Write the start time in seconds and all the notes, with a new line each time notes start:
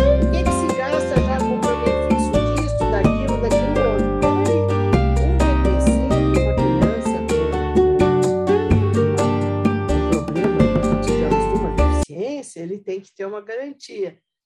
Already playing: C2 C3 F3 G3 C4 F4
0.00 C5 D5
0.22 high bongo, high conga, maracas
0.45 F2 F3 G3 C4 F4, high bongo, high conga, claves, maracas
0.69 C5, muted steel-string acoustic guitar stroke, high bongo, high conga, maracas
0.92 F3 G3 C4 F4 C5, high bongo, high conga, maracas
1.16 D2 F3 G3 C4 F4 D#5, high bongo, low bongo, high conga, claves, maracas
1.39 A4, high conga, maracas
1.63 D3 A3 D4 F#4 D5, high bongo, high conga, maracas
1.86 C5, high bongo, high conga, maracas
2.10 A4, high bongo, high conga, claves, maracas
2.33 A1 A3 D4 F#4 D5, high bongo, high conga, maracas
2.56 muted steel-string acoustic guitar stroke, high bongo, high conga, claves, maracas
2.80 A1 A3 D4 F#4 A4, high conga, maracas
3.03 G1 D3 A3 F#4 D5 D#5, high bongo, low bongo, high conga, maracas
3.28 A#4, high bongo, high conga, maracas
3.51 D3 G3 A#3 D4 G4 D5, high bongo, high conga, claves, maracas
3.75 G4 C5, high bongo, high conga, maracas
3.99 high bongo, high conga, maracas
4.22 G2 G3 A#3 D4 G4, high bongo, high conga, claves, maracas
4.45 A#4, muted steel-string acoustic guitar stroke, high bongo, high conga, maracas
4.68 G3 A#3 D4 G4, high bongo, high conga, maracas
4.92 C2 G3 A#3 D4 G4 F5, high bongo, low bongo, high conga, claves, maracas
5.16 A#4, maracas
5.39 C3 D#3 A#3 C4 D#4 G4 D#5, high bongo, high conga, maracas
5.64 D5, high bongo, high conga, maracas
5.87 A#4, high bongo, high conga, claves, maracas
6.10 C2 D#3 A#3 C4 G4 D#5, high bongo, high conga, maracas
6.34 C5, muted steel-string acoustic guitar stroke, high bongo, high conga, claves, maracas
6.57 C2 D#3 A#3 C4 G4 A#4, high conga, maracas
6.81 D2 A#3 C4 G4 C5 D#5, high bongo, low bongo, high conga, maracas
7.05 A4, high bongo, high conga, maracas
7.28 D3 A3 D4 F#4 A#4, high bongo, high conga, claves, maracas
7.52 F#4 A4, high bongo, high conga, maracas
7.75 F#4, high bongo, high conga, maracas
7.99 F#2 A3 D4 F#4, high bongo, high conga, claves, maracas
8.23 muted steel-string acoustic guitar stroke, high bongo, high conga, maracas
8.47 A3 D4 F#4 A4, high bongo, high conga, maracas
8.70 G2 D3 A3 D4 F#4, high bongo, low bongo, high conga, claves, maracas
8.93 G4 A#4, high conga, maracas
9.18 D3 F3 A#3 D4 G4, high bongo, high conga, maracas
9.41 high bongo, high conga, maracas
9.65 G4, high bongo, high conga, claves, maracas
9.88 D2 F3 A#3 D4 G4 D5, high bongo, high conga, maracas
10.12 muted steel-string acoustic guitar stroke, high bongo, claves, maracas
10.28 high bongo
10.36 F3 A#3 D4 G4, high conga, maracas
10.44 low bongo
10.59 G1 F3 A#3 D4 G4 C5 D5, low bongo, high conga, maracas
10.75 low bongo
10.83 G4, high conga, maracas
10.92 low bongo
11.07 D3 F3 A#3 D4 G4 A#4, high conga, claves, maracas
11.30 F4 A4, high conga, maracas
11.55 high conga, maracas
11.78 D2 F3 A#3 D4 G4, high conga, claves, maracas